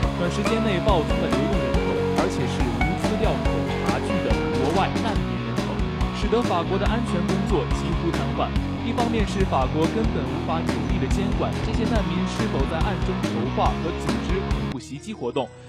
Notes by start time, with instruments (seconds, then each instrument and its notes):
Already playing: electric slide guitar B5
0.02 picked electric bass C#2, distorted electric guitar C#3 G#3, overdriven electric guitar C#3 F3 G#3 C#4, upright piano F4 G#4 C#5, kick, open hi-hat
0.14 snare
0.24 picked electric bass C#2, distorted electric guitar C#3 G#3, overdriven electric guitar C#3 F3 G#3 C#4, upright piano F4 G#4 C#5, open hi-hat
0.45 picked electric bass C#2, distorted electric guitar C#3 G#3, overdriven electric guitar C#3 F3 G#3 C#4, electric slide guitar E5, snare, clap, open hi-hat
0.67 overdriven electric guitar C#3 F3 G#3 C#4, distorted electric guitar C#3 G#3, open hi-hat
0.88 picked electric bass C#2, overdriven electric guitar C#3 F3 G#3 C#4, distorted electric guitar C#3 A#3, kick, open hi-hat
1.09 picked electric bass C#2, overdriven electric guitar C#3 F3 G#3 C#4, distorted electric guitar C#3 A#3, electric slide guitar C#5, kick, open hi-hat
1.31 picked electric bass C#2, overdriven electric guitar C#3 F3 G#3 C#4, distorted electric guitar C#3 G#3, electric slide guitar E5, snare, clap, open hi-hat
1.53 picked electric bass C#2, overdriven electric guitar C#3 F3 G#3 C#4, distorted electric guitar C#3 G#3, electric slide guitar C#5, kick, open hi-hat
1.74 picked electric bass F#1, overdriven electric guitar F#2 C#3 F#3 A#3 C#4, distorted electric guitar F#2 C#3, upright piano F#4 G#4 A#4, electric slide guitar A#4, kick, open hi-hat
1.85 snare
1.95 picked electric bass F#1, overdriven electric guitar F#2 C#3 F#3 A#3 C#4, distorted electric guitar F#2 C#3, upright piano F#4 G#4 A#4, open hi-hat
2.17 picked electric bass F#1, overdriven electric guitar F#2 C#3 F#3 A#3 C#4, distorted electric guitar F#2 C#3, snare, clap, open hi-hat
2.38 picked electric bass F#1, overdriven electric guitar F#2 C#3 F#3 A#3 C#4, distorted electric guitar F#2 C#3, open hi-hat
2.59 picked electric bass F#1, overdriven electric guitar F#2 C#3 F#3 A#3 C#4, distorted electric guitar F#2 D#3, kick, open hi-hat
2.81 picked electric bass F#1, overdriven electric guitar F#2 C#3 F#3 A#3 C#4, distorted electric guitar F#2 D#3, electric slide guitar F#5, kick, open hi-hat
3.00 picked electric bass F#1, overdriven electric guitar F#2 C#3 F#3 A#3, distorted electric guitar F#2, electric slide guitar E5, snare, clap, open hi-hat
3.04 distorted electric guitar C#3, overdriven electric guitar C#4
3.24 picked electric bass D#2, overdriven electric guitar F#2 C#3 F#3 A#3 C#4, distorted electric guitar F#2 C#3, kick, open hi-hat
3.45 picked electric bass F#1, overdriven electric guitar F#2 C#3 F#3 A#3 C#4, distorted electric guitar F#2 C#3, upright piano F#4 G#4 A#4, electric slide guitar C#5, kick, open hi-hat
3.66 picked electric bass F#1, overdriven electric guitar F#2 C#3 F#3 A#3 C#4, distorted electric guitar F#2 C#3, upright piano F#4 G#4 A#4, electric slide guitar G#4, open hi-hat
3.87 picked electric bass F#1, overdriven electric guitar F#2 C#3 F#3 A#3 C#4, distorted electric guitar F#2 C#3, snare, clap, open hi-hat
4.08 overdriven electric guitar F#2 C#3 F#3 A#3 C#4, distorted electric guitar F#2 C#3, electric slide guitar C#5, open hi-hat
4.30 picked electric bass F#1, overdriven electric guitar F#2 C#3 F#3 A#3 C#4, distorted electric guitar F#2 D#3, electric slide guitar A#4, kick, snare
4.51 picked electric bass F#1, distorted electric guitar F#2 D#3, overdriven electric guitar F#2 C#3 F#3 A#3 C#4, snare
4.63 snare
4.70 picked electric bass F#1, distorted electric guitar F#2 C#3, overdriven electric guitar F#2 C#3 F#3, clap
4.75 overdriven electric guitar A#3 C#4, snare
4.94 picked electric bass F#1, overdriven electric guitar F#2 C#3 F#3 A#3 C#4, distorted electric guitar F#2 C#3, snare
5.06 snare
5.15 picked electric bass B1, distorted electric guitar B2 F#3, kick, open hi-hat
5.35 picked electric bass B1, distorted electric guitar B2 F#3
5.57 picked electric bass B1, distorted electric guitar B2 G#3, snare, clap, open hi-hat
5.79 picked electric bass D#2, distorted electric guitar B2 F#3, kick
6.01 picked electric bass B1, distorted electric guitar B2 F#3, kick, open hi-hat
6.22 picked electric bass B1, distorted electric guitar B2 F#3, kick
6.42 picked electric bass G#2, distorted electric guitar B2 G#3, snare, clap, open hi-hat
6.65 picked electric bass B1, distorted electric guitar B2 F#3
6.86 picked electric bass C#2, distorted electric guitar C#3 G#3, kick, open hi-hat
7.07 picked electric bass C#2, distorted electric guitar C#3 G#3
7.28 picked electric bass C#2, distorted electric guitar C#3 A#3, snare, clap, open hi-hat
7.50 picked electric bass C#2, distorted electric guitar C#3 G#3, kick
7.71 picked electric bass C#2, distorted electric guitar C#3 G#3, kick, open hi-hat
7.83 snare
7.92 picked electric bass C#2, distorted electric guitar C#3 G#3, kick
8.13 picked electric bass C#2, distorted electric guitar C#3 A#3, snare, clap, open hi-hat
8.35 picked electric bass C#2, distorted electric guitar C#3 G#3
8.56 picked electric bass F#1, distorted electric guitar F#2 C#3, kick, open hi-hat
8.78 picked electric bass F#1, distorted electric guitar F#2 C#3
8.99 picked electric bass F#1, distorted electric guitar F#2 D#3, snare, clap, open hi-hat
9.20 picked electric bass B1, distorted electric guitar F#2 C#3, kick
9.40 picked electric bass F#1, distorted electric guitar F#2, kick, open hi-hat
9.44 distorted electric guitar C#3
9.52 snare
9.62 picked electric bass F#1, distorted electric guitar F#2 C#3, kick
9.83 picked electric bass D#2, distorted electric guitar F#2 D#3, snare, clap, open hi-hat
10.04 picked electric bass E1, distorted electric guitar E2 B2, kick
10.25 picked electric bass E1, distorted electric guitar E2 B2, open hi-hat
10.47 picked electric bass E1, distorted electric guitar E2 B2
10.68 picked electric bass E1, distorted electric guitar E2 C#3, snare, clap, open hi-hat
10.81 snare
10.89 picked electric bass E1, distorted electric guitar E2 B2, kick
11.11 picked electric bass E1, distorted electric guitar E2 B2, kick, open hi-hat
11.32 picked electric bass E1, distorted electric guitar E2 B2, kick
11.53 picked electric bass E1, distorted electric guitar E2 C#3, snare, clap
11.64 kick
11.74 picked electric bass E1, distorted electric guitar E2 B2, kick
11.85 snare
11.95 picked electric bass B1, distorted electric guitar B2 F#3, kick, open hi-hat
12.16 picked electric bass B1, distorted electric guitar B2 F#3
12.37 picked electric bass B1, distorted electric guitar B2 G#3, snare, clap, open hi-hat
12.60 picked electric bass D#2, distorted electric guitar B2 F#3, kick
12.81 picked electric bass B1, distorted electric guitar B2 F#3, kick, open hi-hat
13.02 picked electric bass B1, distorted electric guitar B2 F#3, kick
13.22 picked electric bass G#2, distorted electric guitar B2 G#3, snare, clap, open hi-hat
13.44 picked electric bass B1, distorted electric guitar B2 F#3
13.65 picked electric bass C#2, distorted electric guitar C#3 G#3, kick, open hi-hat
13.86 picked electric bass C#2, distorted electric guitar C#3 G#3
14.07 picked electric bass C#2, distorted electric guitar C#3 A#3, snare, clap, open hi-hat
14.29 picked electric bass C#2, distorted electric guitar C#3 G#3, kick
14.51 picked electric bass C#2, distorted electric guitar C#3 G#3, kick, open hi-hat